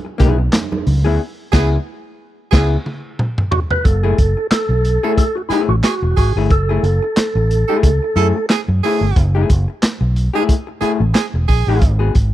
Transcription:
0.05 muted hollow-body jazz guitar stroke
0.18 fingered electric bass B1, hollow-body jazz guitar B3 E4 G#4, kick, closed hi-hat, muted conga, low conga
0.38 muted hollow-body jazz guitar stroke
0.53 muted hollow-body jazz guitar stroke, snare, clap, closed hi-hat, high conga
0.72 muted hollow-body jazz guitar stroke, high conga
0.87 fingered electric bass C#2, open hi-hat
1.04 fingered electric bass D2, hollow-body jazz guitar B3 E4 G#4
1.52 fingered electric bass C#2, hollow-body jazz guitar B3 E4 G#4, tenor saxophone G#4, kick, snare, crash
2.51 fingered electric bass C#2, hollow-body jazz guitar B3 E4 G#4, tenor saxophone G#4, kick, snare, crash
2.86 high tom
3.19 mid tom
3.38 mid tom
3.51 tonewheel organ F#4, floor tom
3.71 tonewheel organ B4, floor tom
3.84 fingered electric bass F#1, tonewheel organ A4, muted hollow-body jazz guitar stroke, kick, closed hi-hat
4.03 hollow-body jazz guitar A3 E4 G#4
4.17 fingered electric bass F#1, muted hollow-body jazz guitar stroke, kick, closed hi-hat
4.37 muted hollow-body jazz guitar stroke
4.51 tonewheel organ A4, muted fingered electric bass stroke, muted hollow-body jazz guitar stroke, snare, clap, closed hi-hat
4.69 fingered electric bass B1, muted hollow-body jazz guitar stroke
4.85 closed hi-hat
5.03 hollow-body jazz guitar A3 E4 G#4, tenor saxophone A4
5.18 tonewheel organ A4, kick, closed hi-hat
5.35 tonewheel organ F#4, muted hollow-body jazz guitar stroke
5.49 hollow-body jazz guitar A3 E4 G#4, tonewheel organ E4, tenor saxophone G#4, muted fingered electric bass stroke, closed hi-hat
5.69 fingered electric bass A1, tonewheel organ F#4, muted hollow-body jazz guitar stroke
5.83 tonewheel organ F#4, tenor saxophone G#4, muted hollow-body jazz guitar stroke, snare, clap, closed hi-hat
6.02 fingered electric bass E1, muted hollow-body jazz guitar stroke
6.17 fingered electric bass G#1, tonewheel organ F#4, tenor saxophone G#4, kick, open hi-hat
6.36 fingered electric bass G1, hollow-body jazz guitar A3 E4 G#4
6.50 fingered electric bass F#1, tonewheel organ A4, muted hollow-body jazz guitar stroke, kick, closed hi-hat
6.69 hollow-body jazz guitar A3 E4 G#4
6.83 fingered electric bass F#1, muted hollow-body jazz guitar stroke, closed hi-hat
7.02 muted hollow-body jazz guitar stroke
7.17 muted fingered electric bass stroke, muted hollow-body jazz guitar stroke, snare, clap, closed hi-hat
7.35 fingered electric bass A1, muted hollow-body jazz guitar stroke
7.51 closed hi-hat
7.68 hollow-body jazz guitar A3 E4 G#4, tenor saxophone A4
7.83 fingered electric bass C#2, kick, closed hi-hat
8.03 muted hollow-body jazz guitar stroke
8.16 fingered electric bass F#2, hollow-body jazz guitar A3 E4 G#4, tenor saxophone A4, closed hi-hat
8.36 muted hollow-body jazz guitar stroke
8.50 tenor saxophone G#4, muted hollow-body jazz guitar stroke, snare, clap, closed hi-hat
8.68 fingered electric bass F#2, muted hollow-body jazz guitar stroke
8.83 hollow-body jazz guitar A3 E4 G#4, tenor saxophone G#4, open hi-hat
9.01 fingered electric bass G1, muted hollow-body jazz guitar stroke
9.16 fingered electric bass F#1, muted hollow-body jazz guitar stroke, kick, closed hi-hat
9.35 hollow-body jazz guitar A3 E4 G#4
9.50 fingered electric bass F#1, muted hollow-body jazz guitar stroke, kick, closed hi-hat
9.68 muted hollow-body jazz guitar stroke
9.82 muted hollow-body jazz guitar stroke, muted fingered electric bass stroke, snare, clap, closed hi-hat
10.01 fingered electric bass B1, muted hollow-body jazz guitar stroke
10.16 closed hi-hat
10.34 hollow-body jazz guitar A3 E4 G#4, tenor saxophone G#4
10.49 kick, closed hi-hat
10.67 muted hollow-body jazz guitar stroke
10.81 hollow-body jazz guitar A3 E4 G#4, tenor saxophone G#4, muted fingered electric bass stroke, closed hi-hat
11.00 fingered electric bass A1, muted hollow-body jazz guitar stroke
11.14 tenor saxophone G#4, muted hollow-body jazz guitar stroke, snare, clap, closed hi-hat
11.34 fingered electric bass E1, muted hollow-body jazz guitar stroke
11.48 fingered electric bass A#1, tenor saxophone G#4, kick, open hi-hat
11.67 fingered electric bass A1, hollow-body jazz guitar A3 E4 G#4
11.81 fingered electric bass G#1, muted hollow-body jazz guitar stroke, kick, closed hi-hat
11.99 hollow-body jazz guitar B3 F#4 G#4
12.14 fingered electric bass G#1, muted hollow-body jazz guitar stroke, kick, closed hi-hat

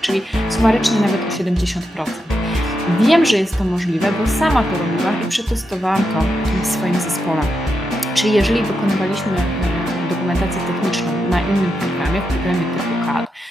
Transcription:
0.07 snare, ride, shaker
0.21 shaker
0.33 overdriven electric guitar A2 E3 A3, kick, ride, shaker
0.47 shaker
0.58 overdriven electric guitar D2 A2 D3, kick, ride, shaker
0.83 ride, shaker
0.96 shaker
1.07 overdriven electric guitar F2 C3 F3, snare, ride, shaker
1.31 ride, shaker
1.46 shaker
1.56 kick, ride, shaker
1.70 shaker
1.81 ride, shaker
2.05 snare, ride, shaker
2.19 shaker
2.30 overdriven electric guitar A2 E3 A3, kick, ride, shaker
2.43 shaker
2.54 overdriven electric guitar D2 A2 D3, kick, ride, shaker
2.78 ride, shaker
2.91 shaker
3.03 overdriven electric guitar F2 C3 F3, snare, ride, shaker
3.27 ride, shaker
3.39 shaker
3.51 kick, ride, shaker
3.64 shaker
3.76 ride, shaker
4.01 overdriven electric guitar A2 E3 A3, snare, ride, shaker
4.13 shaker
4.25 overdriven electric guitar D2 A2 D3, kick, ride, shaker
4.38 shaker
4.49 overdriven electric guitar D2 A2 D3, kick, ride, shaker
4.63 shaker
4.74 ride, shaker
4.98 overdriven electric guitar F2 C3 F3, snare, ride, shaker
5.11 shaker
5.22 ride, shaker
5.34 shaker
5.46 kick, ride, shaker
5.59 shaker
5.71 ride, shaker
5.83 shaker
5.95 overdriven electric guitar A2 E3 A3, snare, ride, shaker
6.08 shaker
6.20 overdriven electric guitar D2 A2 D3, kick, ride, shaker
6.45 overdriven electric guitar D2 A2 D3, kick, crash, shaker
6.69 ride, shaker
6.93 overdriven electric guitar G2 D3 G3, snare, ride, shaker
7.18 ride, shaker
7.42 overdriven electric guitar C3 G3 C4, kick, ride, shaker
7.67 overdriven electric guitar D2 A2 D3, kick, ride, shaker
7.91 overdriven electric guitar C3 G3 C4, snare, ride, shaker
8.15 ride
8.40 overdriven electric guitar D2 A2 D3, kick, ride, shaker
8.64 ride, shaker
8.88 overdriven electric guitar G2 D3 G3, snare, ride, shaker
9.13 ride, shaker
9.37 overdriven electric guitar C3 G3 C4, kick, ride, shaker
9.62 overdriven electric guitar D2 A2 D3, kick, ride, shaker
9.87 overdriven electric guitar C3 G3 C4, snare, ride, shaker
10.11 ride, shaker
10.35 overdriven electric guitar F2 C3 F3, kick, ride, shaker
10.59 ride, shaker
10.83 overdriven electric guitar A#2 F3 A#3, snare, ride, shaker
11.07 ride, shaker
11.31 overdriven electric guitar G2 D3 G3, kick, ride, shaker
11.55 ride, shaker
11.80 overdriven electric guitar F2 C3 F3, snare, ride, shaker
12.05 overdriven electric guitar G2 D3 G3, kick, ride, shaker
12.30 overdriven electric guitar F2 C3 F3, kick, ride, shaker
12.54 ride, shaker
12.78 overdriven electric guitar A#2 F3 A#3, snare, ride, shaker
13.03 ride, shaker

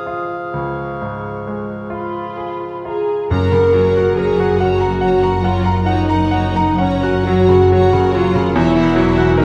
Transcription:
Already playing: grand piano C#2 G#2 G#3 F4 G#4, bassoon F3, clarinet G#4, cor anglais F5, flute section D#6
0.06 grand piano F4
0.53 grand piano C#2, flute section C#6
1.02 grand piano G#2
1.47 grand piano G#3
1.90 grand piano F4, viola section F4, french horn section F4, flute section B5
2.37 grand piano G#4
2.85 grand piano F4, french horn section G#4, viola section G#4, flute section A#5
3.30 double bass section F#1, cello section F#2, grand piano F#2, timpani F#2, violin section F#4 C#5 A#5, viola section A#4, french horn section A#4
3.52 grand piano C#3, violin section A#4 F#5
3.73 grand piano F#3, violin section F#4 C#5 A#5
3.95 grand piano F#4, violin section A#4 F#5
4.16 violin section F#4 C#5 A#5, french horn section G#4, viola section G#4, grand piano A#4
4.37 grand piano F#4, violin section A#4 F#5
4.58 viola section F#4, french horn section F#4, violin section F#4 C#5 A#5, grand piano F#5
4.80 violin section A#4 F#5, grand piano A#5
4.99 violin section F#4 C#5 A#5, grand piano F#5
5.21 violin section A#4 F#5, grand piano A#5
5.42 viola section F4, french horn section F4, violin section F#4 C#5 A#5, grand piano F#5
5.63 violin section A#4 F#5, grand piano A#5
5.82 french horn section D#4, viola section D#4, violin section F#4 C#5 A#5, grand piano F#5
6.05 violin section A#4 F#5
6.10 grand piano A#5
6.29 violin section F#4 C#5 A#5, grand piano F#5
6.54 violin section A#4 F#5, grand piano A#5
6.76 french horn section C#4, viola section C#4, violin section F#4 C#5 A#5, grand piano F#5
7.01 grand piano F#4, violin section A#4 F#5
7.24 grand piano F#3, violin section F#4 C#5 A#5, french horn section F#4, viola section F#4
7.48 grand piano C#3, violin section A#4 F#5
7.71 grand piano F#3, violin section F#4 C#5 A#5
7.92 grand piano C#3, violin section A#4 F#5
8.11 french horn section F4, viola section F4, violin section F#4 C#5 A#5
8.15 grand piano F#3
8.34 grand piano C#3, violin section A#4 F#5
8.54 double bass section E1, cello section E2, grand piano E2, french horn section E4, viola section E4, violin section F#4 C#5 E5
8.75 grand piano E3, violin section A#4 E5 F#5
8.96 grand piano F#3, violin section F#4 C#5 E5
9.15 grand piano F#4, violin section A#4 E5
9.20 violin section F#5
9.36 french horn section D#4, viola section D#4, violin section F#4 C#5 E5, grand piano A#4

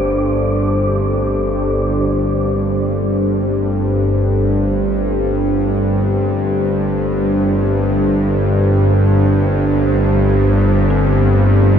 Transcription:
Already playing: synth drone G1 G2, synth texture D4 D5, analog synth pad D4 G4 A4 C5, synth bell A4
2.09 synth drone G1 G2
10.90 synth bell C4

